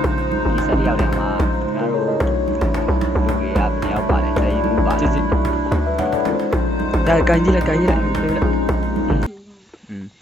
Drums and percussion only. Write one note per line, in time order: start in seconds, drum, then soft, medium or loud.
0.04 cajon bass loud
0.04 low conga medium
0.18 cajon slap medium
0.31 cajon slap medium
0.31 high conga medium
0.45 cajon slap soft
0.58 cajon bass loud
0.58 cajon slap loud
0.73 cajon slap soft
0.85 cajon slap soft
0.85 high conga medium
0.99 cajon slap loud
1.13 cajon bass loud
1.26 cajon slap soft
1.39 cajon slap loud
1.39 high conga medium
1.53 cajon slap soft
2.20 cajon bass loud
2.20 low conga medium
2.34 cajon slap soft
2.47 cajon slap medium
2.47 high conga medium
2.61 cajon slap medium
2.74 cajon bass loud
2.74 cajon slap loud
2.89 cajon slap soft
3.01 cajon slap medium
3.01 high conga medium
3.15 cajon slap soft
3.29 cajon bass loud
3.42 cajon slap soft
3.55 cajon slap loud
3.55 high conga medium
3.69 cajon slap soft
3.82 cajon bass medium
3.82 cajon slap loud
3.82 high conga medium
3.82 low conga medium
3.96 cajon bass loud
4.09 cajon slap soft
4.09 low conga medium
4.23 cajon slap soft
4.36 cajon bass loud
4.36 low conga medium
4.50 cajon slap medium
4.63 cajon slap medium
4.63 high conga medium
4.77 cajon slap soft
4.90 cajon bass loud
4.90 cajon slap loud
5.05 cajon slap soft
5.17 cajon slap soft
5.17 high conga medium
5.31 cajon slap soft
5.45 cajon bass loud
5.58 cajon slap soft
5.72 cajon slap loud
5.72 high conga medium
5.86 cajon slap soft
5.99 cajon bass medium
5.99 cajon slap medium
5.99 high conga medium
5.99 low conga medium
6.13 cajon bass loud
6.25 cajon slap loud
6.25 low conga medium
6.40 cajon slap medium
6.53 cajon bass loud
6.53 low conga medium
6.67 cajon slap soft
6.79 cajon slap medium
6.79 high conga medium
6.94 cajon slap medium
7.07 cajon bass loud
7.07 cajon slap loud
7.21 cajon slap soft
7.34 cajon slap medium
7.34 high conga medium
7.47 cajon slap soft
7.61 cajon bass loud
7.74 cajon slap soft
7.88 cajon slap loud
7.88 high conga medium
8.02 cajon slap soft
8.15 cajon bass medium
8.15 cajon slap loud
8.15 high conga medium
8.15 low conga medium
8.29 cajon bass loud
8.41 cajon slap soft
8.41 low conga medium
8.56 cajon slap soft
8.69 cajon bass loud
8.69 low conga medium
8.83 cajon slap medium
8.96 cajon slap medium
8.96 high conga medium
9.10 cajon slap soft
9.23 cajon bass loud
9.23 cajon slap loud